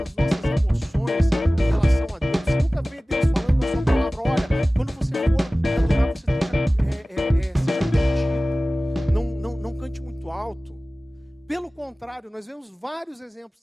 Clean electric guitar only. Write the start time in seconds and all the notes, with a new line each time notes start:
0.06 muted clean electric guitar stroke
0.18 E4 A#4 D5
0.31 muted clean electric guitar stroke
0.44 E4 A#4 D5
0.57 muted clean electric guitar stroke
0.69 muted clean electric guitar stroke
0.82 muted clean electric guitar stroke
0.94 muted clean electric guitar stroke
1.07 E4 A#4 D5
1.20 muted clean electric guitar stroke
1.33 E4 A#4 D5
1.46 muted clean electric guitar stroke
1.59 E4 A#4 D5
1.71 muted clean electric guitar stroke
1.83 E4 A#4 D5
2.09 muted clean electric guitar stroke
2.22 E4 A#4 D5
2.35 muted clean electric guitar stroke
2.47 E4 A#4 D5
2.60 muted clean electric guitar stroke
2.73 muted clean electric guitar stroke
2.86 muted clean electric guitar stroke
2.98 muted clean electric guitar stroke
3.11 E4 A#4 D5
3.24 muted clean electric guitar stroke
3.49 muted clean electric guitar stroke
3.62 E4 A#4 D5
3.75 muted clean electric guitar stroke
3.87 E4 A#4 D5
4.12 muted clean electric guitar stroke
4.25 E4 A#4 D5
4.38 muted clean electric guitar stroke
4.51 E4 A#4 D5
4.63 muted clean electric guitar stroke
4.76 muted clean electric guitar stroke
4.88 muted clean electric guitar stroke
5.01 muted clean electric guitar stroke
5.14 E4 A#4 D5
5.27 muted clean electric guitar stroke
5.39 muted clean electric guitar stroke
5.52 muted clean electric guitar stroke
5.64 E4 A#4 D5
5.78 muted clean electric guitar stroke
5.89 E4 A#4 D5
6.15 muted clean electric guitar stroke
6.28 E4 A#4 D5
6.41 muted clean electric guitar stroke
6.54 E4 A#4 D5
6.66 muted clean electric guitar stroke
6.79 muted clean electric guitar stroke
6.92 muted clean electric guitar stroke
7.05 muted clean electric guitar stroke
7.17 E4 A#4 D5
7.30 muted clean electric guitar stroke
7.56 muted clean electric guitar stroke
7.67 E4 A#4 D5
7.80 muted clean electric guitar stroke
7.92 E4 A#4
7.97 D5